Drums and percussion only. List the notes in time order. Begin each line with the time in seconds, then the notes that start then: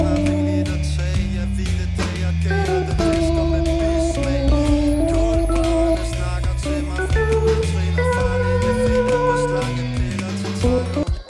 0.16 ride
0.65 hi-hat pedal, ride
0.99 ride
1.16 ride
1.66 hi-hat pedal, ride
1.98 snare, ride
2.15 ride
2.65 hi-hat pedal, ride
2.98 snare, ride
3.16 ride
3.65 hi-hat pedal, ride
4.15 ride
4.47 kick, ride
4.65 hi-hat pedal
5.14 ride
5.64 hi-hat pedal, ride
5.97 ride
6.13 ride
6.63 hi-hat pedal, ride
6.96 ride
7.12 ride
7.46 snare
7.63 hi-hat pedal, ride
8.12 ride
8.62 hi-hat pedal, ride
8.95 ride
9.12 ride
9.61 hi-hat pedal, ride
10.11 ride
10.28 snare
10.44 snare
10.61 hi-hat pedal, ride
10.94 ride